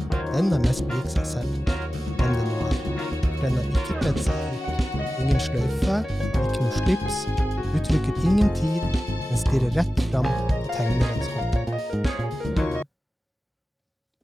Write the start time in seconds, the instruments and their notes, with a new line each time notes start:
Already playing: tine electric piano D#3 F#3 C#4 D#4 C#5
0.01 closed hi-hat
0.10 fingered electric bass D#2, tine electric piano D#3 D#4 F4 F#4 C5, horn section F#3 F4 A#4, kick, closed hi-hat, muted conga, low conga
0.19 tine electric piano C#5
0.26 closed hi-hat
0.36 open hi-hat, muted conga
0.51 fingered electric bass D#2, closed hi-hat, high conga
0.64 kick, snare
0.77 fingered electric bass C#2, closed hi-hat, high conga
0.88 horn section F#3 F4 A#4, open hi-hat, muted conga, low conga
1.04 fingered electric bass D#2, closed hi-hat
1.15 fingered electric bass D#2, string section A#3 F#4 C#5, kick, closed hi-hat, muted conga
1.30 closed hi-hat
1.40 fingered electric bass C#2, open hi-hat, muted conga
1.55 closed hi-hat
1.67 fingered electric bass D#2, horn section F#3 F4 A#4, kick, snare
1.82 closed hi-hat
1.93 fingered electric bass D2, open hi-hat, muted conga, low conga
2.07 closed hi-hat, high conga
2.19 fingered electric bass D#2, tine electric piano D#3 D#4 F4 F#4 C#5, horn section F#3 F4 A#4, kick, closed hi-hat, muted conga, low conga
2.33 closed hi-hat
2.46 open hi-hat
2.60 fingered electric bass D#2, closed hi-hat, high conga
2.71 kick, snare, muted conga
2.85 fingered electric bass C#2, closed hi-hat, high conga
2.97 horn section F#3 F4 A#4, open hi-hat, muted conga, low conga
3.12 fingered electric bass D#2, closed hi-hat
3.23 fingered electric bass D#2, kick, closed hi-hat
3.37 closed hi-hat
3.49 fingered electric bass C#2, open hi-hat
3.64 closed hi-hat
3.75 horn section F#3 F4 A#4, kick, snare, muted conga
3.90 fingered electric bass D#2
4.01 fingered electric bass G#1, snare, low conga
4.15 fingered electric bass D2, snare, high conga
4.26 fingered electric bass D#2, tine electric piano D#3 C#4 D#4 F#4 C#5, string section F#4 F#5, grand piano D#5, kick, crash, muted conga, low conga
4.41 closed hi-hat
4.53 open hi-hat
4.64 fingered electric bass D#2, grand piano F#5, high conga
4.68 closed hi-hat
4.79 kick, snare, muted conga
4.92 fingered electric bass C#2, closed hi-hat, high conga
4.99 grand piano D#5
5.05 open hi-hat, muted conga, low conga
5.20 fingered electric bass D#2, closed hi-hat
5.31 fingered electric bass D#2, grand piano C#5, kick, closed hi-hat, muted conga
5.45 closed hi-hat
5.56 fingered electric bass C#2, open hi-hat, muted conga
5.61 grand piano A4
5.69 grand piano A#4, closed hi-hat
5.82 fingered electric bass D#2, kick, snare, muted conga, high conga
5.97 closed hi-hat
6.04 grand piano C#5
6.08 fingered electric bass G1, open hi-hat, low conga
6.20 grand piano C#5, closed hi-hat, high conga
6.33 fingered electric bass G#1, tine electric piano G#3 D#4 F#4 A#4 C5, string section G#4 G#5, kick, closed hi-hat, low conga
6.39 grand piano C5
6.49 closed hi-hat
6.61 open hi-hat, muted conga
6.72 fingered electric bass G#1, grand piano C5, closed hi-hat, high conga
6.86 kick, snare, muted conga
7.00 fingered electric bass F#1, closed hi-hat, high conga
7.06 grand piano G#4
7.12 open hi-hat, muted conga, low conga
7.27 fingered electric bass G#1, closed hi-hat
7.37 fingered electric bass G#1, grand piano G#4, kick, closed hi-hat
7.51 closed hi-hat
7.57 grand piano F#4
7.63 fingered electric bass F#1, open hi-hat, muted conga
7.74 grand piano D#4, closed hi-hat
7.90 fingered electric bass G#1, grand piano F#4, kick, snare, muted conga, high conga
8.05 closed hi-hat
8.10 grand piano F#4
8.15 fingered electric bass E1, open hi-hat, muted conga, low conga
8.26 grand piano G#4, high conga
8.30 closed hi-hat
8.40 fingered electric bass F1, tine electric piano F3 F4 A4 C5 D#5, string section A4 A5, kick, closed hi-hat, low conga
8.56 closed hi-hat
8.67 open hi-hat, muted conga
8.82 fingered electric bass F1, closed hi-hat, high conga
8.94 kick, snare, muted conga
9.07 fingered electric bass G#1, closed hi-hat, high conga
9.20 open hi-hat, muted conga, low conga
9.34 fingered electric bass A1, closed hi-hat
9.46 fingered electric bass A1, kick, closed hi-hat, muted conga
9.60 closed hi-hat
9.71 fingered electric bass G#1, open hi-hat, muted conga
9.86 closed hi-hat
9.97 fingered electric bass A1, kick, snare, muted conga, high conga
10.13 closed hi-hat
10.21 fingered electric bass A#1, tine electric piano A#3 F4 G#4 C5 C#5, string section A#4 A#5, open hi-hat, low conga
10.25 grand piano G#5
10.37 closed hi-hat, high conga
10.49 grand piano D#5, kick, closed hi-hat, low conga
10.64 closed hi-hat
10.69 grand piano F5
10.74 open hi-hat, muted conga
10.86 grand piano C#5, high conga
10.90 fingered electric bass A#1, closed hi-hat
11.00 horn section F3 C#4 G#4, grand piano D#5, kick, snare
11.15 fingered electric bass C#2, closed hi-hat, high conga
11.21 grand piano C#5
11.27 open hi-hat, muted conga, low conga
11.38 fingered electric bass A#1, grand piano F5
11.42 closed hi-hat
11.52 fingered electric bass A#2, grand piano C#5, kick, closed hi-hat, muted conga
11.67 fingered electric bass A#2, closed hi-hat
11.72 grand piano D#5
11.78 open hi-hat
11.90 fingered electric bass G#2, grand piano A#4, closed hi-hat
12.04 horn section F3 C#4 G#4, grand piano C#5, kick, snare, muted conga, high conga
12.19 fingered electric bass A#2, closed hi-hat
12.23 grand piano G#4
12.31 open hi-hat, low conga
12.40 grand piano A#4
12.45 fingered electric bass D2, closed hi-hat, high conga
12.55 fingered electric bass D#2, tine electric piano D#3 D#4 F4 F#4 C#5, string section C#5 C#6, kick, closed hi-hat, muted conga, low conga
12.71 grand piano D#5, closed hi-hat